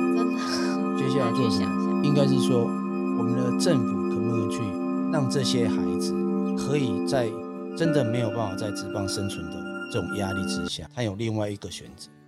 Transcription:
Already playing: G3 C4 F4 A4 D#6
7.42 G3
7.46 F6
7.65 C4
7.85 D4
9.88 A4

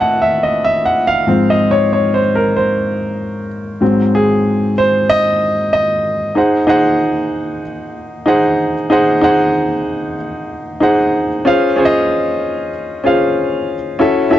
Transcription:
Already playing: A2 F#3 C#4 B4 C#5 D#5 E5 A5
0.00 F#5
0.22 E5
0.43 D#5
0.64 E5
0.85 F#5
1.07 F5
1.27 G#2 F3 C4
1.50 D#5
1.71 C#5
1.93 C#5
2.14 C5
2.35 A#4
2.56 C5
3.81 G#2 F#3 C4
4.15 G#4
4.78 C5
5.09 D#5
5.73 D#5
6.35 D#4 G#4 C5 F#5
6.67 D#4 G#4 C5 F#5
8.26 D#4 G#4 C5 F#5
8.90 D#4 G#4 C5 F#5
9.21 D#4 G#4 C5 F#5
10.80 D#4 G#4 C5 F#5
11.45 C#4 F4 G#4 C5 F5
11.76 C#4 F4 G#4 C5 C#5
11.85 D#5
13.04 C#4 F4 G#4 C5 F5
13.99 C#4 E4 F#4 A4 E5
14.30 C#4 E4 F#4 A4 E5

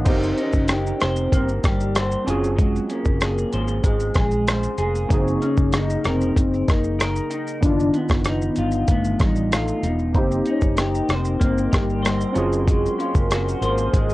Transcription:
Already playing: B3 D#4 F4
0.05 F#1 C4 D#4 G4 C5, kick, closed hi-hat, crash, shaker
0.10 A#4
0.23 shaker
0.37 C#4 D#4, closed hi-hat, shaker
0.52 F#1, kick, shaker
0.68 G4, cross-stick, closed hi-hat, shaker
0.74 D#4
0.87 shaker
0.96 C#4
1.00 F1 C5, cross-stick, closed hi-hat, shaker
1.04 C4
1.16 shaker
1.32 G1 A#3 C4, kick, closed hi-hat, shaker
1.49 shaker
1.64 G1 G3 G4, kick, cross-stick, closed hi-hat, shaker
1.80 shaker
1.95 C5, cross-stick, closed hi-hat, shaker
2.12 shaker
2.24 F#1 F#3 C4 C#4 F4, closed hi-hat, shaker
2.30 G#4
2.44 shaker
2.57 F#3 G#3, kick, closed hi-hat, shaker
2.76 shaker
2.89 A#3 C#4, closed hi-hat, shaker
3.05 F#1, kick, shaker
3.21 G#4, cross-stick, closed hi-hat, shaker
3.38 shaker
3.53 G#1 C5, closed hi-hat, shaker
3.68 shaker
3.84 G#1 G#3, kick, closed hi-hat, shaker
4.00 shaker
4.14 A#1 G#3 G#4, kick, cross-stick, closed hi-hat, shaker
4.31 shaker
4.47 G#3 C5, cross-stick, closed hi-hat, shaker
4.63 shaker
4.78 F1 A#3 G#4, closed hi-hat, shaker
4.95 shaker
5.09 F#1 C#3 F#3 A#3 D#4, kick, closed hi-hat, shaker
5.14 C4 G#4
5.27 shaker
5.42 C#4, closed hi-hat, shaker
5.57 F#1, kick, shaker
5.73 D#4, cross-stick, closed hi-hat, shaker
5.77 D#4
5.90 shaker
6.04 F1 C4 A#4, cross-stick, closed hi-hat, shaker
6.21 shaker
6.36 F#1 C4, kick, closed hi-hat, shaker
6.54 shaker
6.68 F#1 A#3 D#4, kick, cross-stick, closed hi-hat, shaker
6.84 shaker
6.99 A#4, cross-stick, closed hi-hat, shaker
7.16 shaker
7.30 D#4, closed hi-hat, shaker
7.48 shaker
7.61 F#1 D#3 B3 D4, kick, closed hi-hat, shaker
7.66 F4
7.80 shaker
7.94 B3, closed hi-hat, shaker
8.09 F#1, kick, cross-stick, shaker
8.24 D#4, cross-stick, closed hi-hat, shaker
8.42 shaker
8.56 G1 F4, closed hi-hat, shaker
8.72 shaker
8.88 G1 A3 B3, kick, closed hi-hat, shaker
9.05 shaker
9.20 A1 G3 D#4, kick, cross-stick, closed hi-hat, shaker
9.36 shaker
9.52 A3 F4, cross-stick, closed hi-hat, shaker
9.68 shaker
9.83 E1 D#4, closed hi-hat, shaker
9.88 B3
9.99 shaker
10.13 F#1 A#3 D#4 A#4 C5 D#5 G5 C6, kick, closed hi-hat, shaker
10.18 C4 G4
10.31 shaker
10.46 C#4 D#4, closed hi-hat, shaker
10.61 F#1, kick, shaker
10.77 G4, cross-stick, closed hi-hat, shaker
10.81 D#4
10.95 shaker
11.09 F1 C4 C5, cross-stick, closed hi-hat, shaker
11.25 shaker
11.40 G1 A#3 C4, kick, closed hi-hat, shaker
11.58 shaker
11.72 G1 G4, kick, cross-stick, closed hi-hat, shaker
11.76 G3
11.90 shaker
12.03 C5, cross-stick, closed hi-hat, shaker
12.21 shaker
12.32 F#1 F#3 C4 C#4 F4 A#4 C5 G#5, closed hi-hat, shaker
12.38 G#4
12.53 shaker
12.67 F#3 G#3, kick, closed hi-hat, shaker
12.86 shaker
12.98 A#3 C#4, closed hi-hat, shaker
13.15 F#1, kick, shaker
13.31 F#4, cross-stick, closed hi-hat, shaker
13.48 shaker
13.61 G#1 A#3 C5, closed hi-hat, shaker
13.78 shaker
13.92 G#1 G#3, kick, closed hi-hat, shaker
13.96 G#3
14.10 shaker

